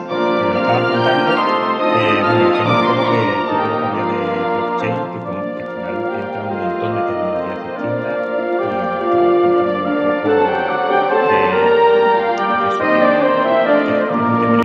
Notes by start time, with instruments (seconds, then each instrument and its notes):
0.09 double bass section A#1, cello section A#2, timpani A#2, bassoon F3, french horn section F3 D4, viola section A#3 F4, clarinet F4, trumpet section A#4, violin section D5 D6, cor anglais D5, flute A#5
0.32 viola section G4
0.52 double bass section C2, cello section C3, french horn section F3 D4, bassoon F3, viola section A3 F4, clarinet F4, trumpet section A#4, cor anglais D5, violin section F5 F6, flute A#5
0.74 viola section A#3
0.95 double bass section D2, cello section D3, viola section A#3 D4, violin section G5 G6
1.27 violin section F5 F6
1.37 double bass section C2, cello section C3, french horn section F3 D#4, bassoon F3, viola section A3 D#4, clarinet F4, trumpet section A4, violin section C5 C6, cor anglais D#5, flute A5
1.58 viola section A3
1.79 double bass section D2, cello section D3, bassoon F3, french horn section F3 D#4, viola section C4 F4, clarinet F4, trumpet section A4, cor anglais D#5, violin section D#5 D#6, flute A5
2.01 viola section G4
2.22 double bass section A#1, cello section A#2, bassoon F3, french horn section F3 D#4, viola section C4 F4, clarinet F4, trumpet section A4, cor anglais D#5, violin section F5 F6, flute A5
2.53 violin section D#5 D#6
2.64 double bass section A#1, timpani A#2, cello section A#2, french horn section F3 D4, bassoon F3, viola section A#3 D4, clarinet F4, trumpet section A#4, violin section D5 D6, cor anglais D5, flute A#5
2.84 violin section C5 C6
2.96 violin section D5 D6
3.06 cello section D2, double bass section D2, french horn section F3 D4, bassoon F3, viola section A#3 D4, clarinet F4, trumpet section A#4, violin section A#4 A#5, cor anglais D5, flute A#5
3.47 cello section D#2, double bass section D#2, french horn section D#3 D#4, viola section A#3 D#4, bassoon A#3, clarinet D#4, violin section A4 A5, trumpet section A#4, cor anglais D#5, flute A#5
3.59 violin section G4 G5
3.69 violin section A#4 A#5
3.81 violin section G4 G5
3.91 double bass section F1, cello section F2, french horn section F3 D4, viola section A#3 D4, bassoon A#3, clarinet F4, violin section F4 F5, trumpet section A#4, cor anglais D5, flute A#5
4.79 double bass section F1, cello section F2, french horn section F3 C4, viola section A3 F4, bassoon C4, clarinet F4, trumpet section A4, cor anglais C5, flute A5
5.23 double bass section A#1, cello section A#2, timpani A#2, bassoon F3, viola section A#3 F4, french horn section D4, clarinet A#4, violin section D5 F5, trumpet section D5, flute D5, cor anglais D5
5.33 cello section A#2, viola section A#3 F4
5.44 double bass section A#1, cello section A#2, viola section A#3 F4
5.55 cello section A#2, viola section A#3 F4
5.65 double bass section A#1, cello section A#2, viola section A#3 F4, cor anglais A#4
5.77 cello section A#2, viola section A#3 F4
5.86 double bass section A#1, cello section A#2, viola section A#3 F4, french horn section F4, violin section F5, trumpet section F5, flute F5
5.98 cello section A#2, viola section A#3 F4
6.07 double bass section A#1, cello section A#2, viola section A#3 F4, french horn section G4, violin section G5, trumpet section G5, flute G5
6.19 cello section A#2, viola section A#3 F4
6.29 double bass section A#1, cello section A#2, viola section A#3 F4
6.40 cello section A#2, viola section A#3 F4
6.50 double bass section F1, cello section F2, bassoon D#3, viola section A3 F4, french horn section F4, clarinet A4, cor anglais C5, violin section D#5 F5, trumpet section F5, flute F5
6.60 cello section F2, viola section A3 F4
6.71 double bass section F1, cello section F2, viola section A3 F4
6.81 cello section F2, viola section A3 F4
6.91 double bass section F1, cello section F2, viola section A3 F4, cor anglais D5
7.02 cello section F2, viola section A3 F4
7.13 double bass section F1, cello section F2, viola section A3 F4, french horn section D#4, violin section D#5, flute D#5, trumpet section D#5
7.23 cello section F2, viola section A3 F4
7.33 double bass section F1, cello section F2, viola section A3 F4, french horn section C4, violin section C5, cor anglais C5, flute C5, trumpet section C5
7.44 cello section F2, viola section A3 F4
7.54 double bass section F1, cello section F2, viola section A3 F4
7.65 cello section F2, viola section A3 F4
7.76 double bass section A#1, cello section A#2, bassoon F3, viola section A#3 F4, french horn section D4, cor anglais A#4, clarinet A#4, violin section D5 F5, trumpet section D5, flute D5
7.86 cello section A#2, viola section A#3 F4
7.96 double bass section A#1, cello section A#2, viola section A#3 F4
8.06 cello section A#2, viola section A#3 F4
8.17 double bass section A#1, cello section A#2, viola section A#3 F4
8.27 cello section A#2, viola section A#3 F4
8.37 double bass section A#1, cello section A#2, viola section A#3 F4, french horn section F4, violin section F5, trumpet section F5, flute F5
8.49 cello section A#2, viola section A#3 F4
8.58 double bass section A#1, cello section A#2, viola section A#3 F4, french horn section G4, cor anglais D5, violin section G5, trumpet section G5, flute G5
8.69 cello section A#2, viola section A#3 F4
8.79 double bass section A#1, cello section A#2, viola section A#3 F4
8.90 cello section A#2, viola section A#3 F4
9.01 double bass section D2, cello section D3, viola section A#3 A#4, french horn section F4, trumpet section F5, flute F5, violin section F5
9.11 cello section D3, viola section A#3 A#4
9.21 double bass section D2, cello section D3, viola section A#3 A#4
9.32 cello section D3, viola section A#3 A#4
9.42 double bass section D2, cello section D3, viola section A#3 A#4
9.53 cello section D3, viola section A#3 A#4
9.63 double bass section D2, cello section D3, viola section A#3 A#4, french horn section D4, violin section D5, trumpet section D5, flute D5
9.73 cello section D3, viola section A#3 A#4
9.84 double bass section D2, cello section D3, viola section A#3 A#4, french horn section D4, violin section D5, trumpet section D5, flute D5, cor anglais F5
9.94 cello section D3, viola section A#3 A#4
10.05 double bass section D2, cello section D3, viola section A#3 A#4
10.16 cello section D3, viola section A#3 A#4
10.25 double bass section D2, cello section D3, bassoon F#3, viola section C4 A4, french horn section A4, clarinet C5, violin section D5 F#5 A5, cor anglais F#5, flute A5, trumpet section A5
10.36 cello section D3, viola section C4 A4
10.46 double bass section D2, cello section D3, viola section C4 A4, french horn section G4, violin section G5, trumpet section G5, flute G5
10.57 cello section D3, viola section C4 A4
10.67 double bass section D2, cello section D3, viola section C4 A4, french horn section F#4, cor anglais D5, violin section F#5, flute F#5, trumpet section F#5
10.78 cello section D3, viola section C4 A4
10.89 double bass section D2, cello section D3, viola section C4 A4, french horn section G4, violin section G5, trumpet section G5, flute G5
11.00 cello section D3, viola section C4 A4
11.09 double bass section D2, cello section D3, bassoon F#3, viola section C4 A4, french horn section A4, cor anglais C5, clarinet C5, violin section A5, trumpet section A5, flute A5
11.20 cello section D3, viola section C4 A4
11.31 double bass section D2, cello section D3, viola section C4 A4
11.42 cello section D3, viola section C4 A4
11.52 double bass section G1, cello section G2, bassoon G3, viola section A#3 G4, cor anglais A#4, french horn section A#4, clarinet A#4, violin section G5 A#5, trumpet section A#5, flute A#5
11.63 cello section G2, viola section A#3 G4
11.73 double bass section G1, cello section G2, viola section A#3 G4
11.84 cello section G2, viola section A#3 G4
11.94 double bass section G1, cello section G2, viola section A#3 G4
12.05 cello section G2, viola section A#3 G4
12.16 double bass section G1, cello section G2, viola section A#3 G4, french horn section F4, violin section F5, trumpet section F5, flute F5
12.26 cello section G2, viola section A#3 G4
12.37 double bass section G1, cello section G2, bassoon G3, viola section A#3 G4, french horn section G4, clarinet A#4, cor anglais D5, violin section G5, trumpet section G5, flute G5
12.48 cello section G2, viola section A#3 G4
12.58 double bass section G1, cello section G2, viola section A#3 G4
12.69 cello section G2, viola section A#3 G4
12.79 double bass section D#2, cello section D#2, bassoon G3, viola section C4 G4, french horn section D#4, cor anglais C5, violin section C5 D#5 G5, clarinet C5, flute D#5, trumpet section D#5
13.01 french horn section D4, trumpet section D5, flute D5, violin section D5
13.22 double bass section E1, cello section E2, viola section A#3 G4, bassoon A#3, french horn section C4, flute C5, trumpet section C5, violin section C5 G5, clarinet C5, cor anglais G5
13.44 french horn section E4, flute E5, trumpet section E5, violin section E5
13.66 double bass section F1, cello section F2, viola section A3 F4, bassoon A3, french horn section D4, violin section C5 D5 D#5, trumpet section D5, flute D5, clarinet D#5, cor anglais F5
13.98 french horn section C4, flute C5, trumpet section C5, violin section C5
14.09 double bass section A#1, timpani A#2, cello section A#2, french horn section A#3, viola section A#3 F4, bassoon A#3, trumpet section A#4, violin section A#4 D5, flute A#4, cor anglais D5, clarinet D5